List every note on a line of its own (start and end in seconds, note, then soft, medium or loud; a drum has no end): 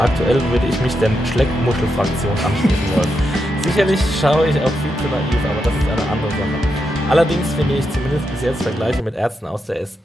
0.06 0.31 E1 medium
0.06 0.39 E2 medium
0.06 0.39 B2 loud
0.06 0.71 E3 medium
0.06 2.35 E3 medium
0.06 0.39 E3 loud
0.06 2.36 B3 loud
0.06 1.01 E4 medium
0.06 kick loud
0.06 ride loud
0.10 2.37 E4 medium
0.10 2.38 G4 loud
0.39 0.63 E1 medium
0.39 0.72 E2 medium
0.39 0.72 B2 medium
0.39 0.73 E3 medium
0.39 1.05 B3 medium
0.39 ride medium
0.57 kick medium
0.72 0.97 E1 medium
0.72 1.04 E2 medium
0.72 1.04 B2 medium
0.72 2.34 E3 medium
0.72 1.05 E3 medium
0.72 snare loud
0.72 ride loud
1.05 1.30 E1 medium
1.05 1.38 E2 medium
1.05 1.39 B2 medium
1.05 1.38 E3 medium
1.05 2.70 B3 medium
1.05 ride medium
1.37 1.63 E1 loud
1.37 1.71 E2 medium
1.37 1.72 B2 medium
1.37 1.72 E3 medium
1.37 2.02 E4 medium
1.37 kick loud
1.37 ride loud
1.70 1.95 E1 medium
1.70 2.03 E2 loud
1.70 2.04 B2 loud
1.70 2.04 E3 loud
1.70 3.04 G4 medium
1.70 ride medium
2.04 2.29 E1 medium
2.04 2.36 E2 medium
2.04 2.36 B2 medium
2.04 2.36 E3 medium
2.04 2.70 E4 medium
2.04 snare loud
2.04 ride loud
2.36 2.61 D2 medium
2.36 2.68 E2 medium
2.36 2.68 B2 medium
2.36 2.68 E3 medium
2.36 2.69 E4 medium
2.36 2.74 G4 medium
2.36 ride medium
2.40 2.70 E3 medium
2.40 2.70 B3 medium
2.69 3.18 D2 loud
2.69 3.01 D3 loud
2.69 4.98 D3 medium
2.69 3.33 G3 medium
2.69 4.98 G3 loud
2.69 3.02 A3 loud
2.69 4.99 A3 loud
2.69 3.02 D4 loud
2.69 kick loud
2.69 crash loud
2.74 4.99 D4 loud
2.74 4.97 G4 loud
3.01 3.35 D3 medium
3.01 3.67 A3 medium
3.01 3.35 A3 medium
3.01 3.35 D4 medium
3.01 ride medium
3.19 kick medium
3.34 3.59 D2 medium
3.34 3.66 D3 medium
3.34 4.98 G3 medium
3.34 3.67 A3 loud
3.34 3.67 D4 loud
3.34 3.66 G4 loud
3.34 snare loud
3.34 ride loud
3.66 3.92 D2 medium
3.66 3.99 D3 medium
3.66 3.99 A3 medium
3.66 5.32 A3 medium
3.66 4.00 D4 medium
3.66 4.01 E4 medium
3.66 ride medium
4.00 4.25 D2 medium
4.00 4.31 D3 medium
4.00 4.32 A3 medium
4.00 4.66 D4 medium
4.00 5.36 D4 medium
4.00 4.33 D4 medium
4.00 kick loud
4.00 ride medium
4.33 4.57 D2 medium
4.33 4.65 D3 medium
4.33 4.65 A3 medium
4.33 4.66 D4 loud
4.33 5.98 G4 medium
4.33 ride medium
4.66 4.90 D2 medium
4.66 4.99 D3 medium
4.66 4.99 A3 medium
4.66 5.00 D4 medium
4.66 6.31 D4 medium
4.66 snare loud
4.66 ride loud
4.99 5.23 D2 medium
4.99 5.30 D3 medium
4.99 5.29 D3 medium
4.99 5.31 G3 medium
4.99 5.30 G3 medium
4.99 5.31 A3 medium
4.99 5.33 D4 medium
4.99 5.31 D4 medium
4.99 5.30 G4 medium
4.99 ride medium
5.30 5.56 D2 loud
5.30 7.59 D3 medium
5.30 5.63 D3 medium
5.30 7.59 G3 loud
5.30 5.98 G3 medium
5.30 5.63 A3 medium
5.30 7.60 A3 loud
5.30 5.64 D4 loud
5.30 7.60 D4 loud
5.30 7.61 G4 loud
5.30 6.33 A4 loud
5.30 kick loud
5.30 ride loud
5.64 5.89 D2 medium
5.64 5.95 D3 medium
5.64 5.96 A3 medium
5.64 6.30 A3 medium
5.64 5.96 D4 medium
5.64 kick medium
5.64 ride medium
5.81 kick medium
5.96 6.22 D2 loud
5.96 6.29 D3 medium
5.96 7.62 G3 medium
5.96 6.29 A3 medium
5.96 6.29 D4 loud
5.96 snare loud
5.96 ride loud
6.30 6.55 D2 medium
6.30 6.61 D3 medium
6.30 6.62 A3 medium
6.30 7.95 A3 medium
6.30 6.63 D4 loud
6.30 7.26 G4 medium
6.30 ride medium
6.62 6.87 D2 medium
6.62 6.93 D3 medium
6.62 6.94 A3 medium
6.62 7.29 D4 medium
6.62 6.94 D4 medium
6.62 kick loud
6.62 ride loud
6.94 7.20 D2 loud
6.94 7.26 D3 medium
6.94 7.27 A3 medium
6.94 7.27 D4 loud
6.94 7.95 G4 medium
6.94 ride medium
7.28 7.53 D2 loud
7.28 7.59 D3 medium
7.28 7.59 A3 medium
7.28 7.60 D4 medium
7.28 7.95 D4 medium
7.28 snare medium
7.45 high tom medium
7.60 7.86 C2 medium
7.60 7.92 D3 medium
7.60 7.95 G3 medium
7.60 7.92 A3 medium
7.60 7.93 A3 medium
7.60 7.92 D4 medium
7.60 7.93 D4 medium
7.60 7.93 G4 medium
7.60 mid tom medium
7.64 7.93 D3 medium
7.64 7.94 G3 medium
7.78 floor tom medium
7.93 8.52 B1 medium
7.93 8.58 B2 medium
7.93 8.60 B2 medium
7.93 8.60 F#3 medium
7.93 8.58 F#3 medium
7.93 8.60 F#3 medium
7.93 8.30 B3 loud
7.93 8.62 B3 medium
7.93 8.28 D4 medium
7.93 8.92 D5 medium
7.93 kick medium
7.93 ride medium
7.97 8.26 F#4 medium
8.27 8.60 B3 medium
8.27 8.60 D4 medium
8.27 8.61 F#4 medium
8.27 ride medium
8.59 8.89 F#2 medium
8.59 9.00 B2 medium
8.59 9.00 F#3 medium
8.59 8.95 B3 medium
8.59 9.00 B3 medium
8.59 8.92 D4 medium
8.59 8.91 F#4 medium
8.59 snare loud
8.59 ride medium
8.92 9.00 B1 medium
8.92 9.00 B3 medium
8.92 9.00 B3 soft
8.92 9.00 D4 medium
8.92 9.00 F#4 medium
8.92 9.00 E5 medium
8.92 kick medium
8.92 ride medium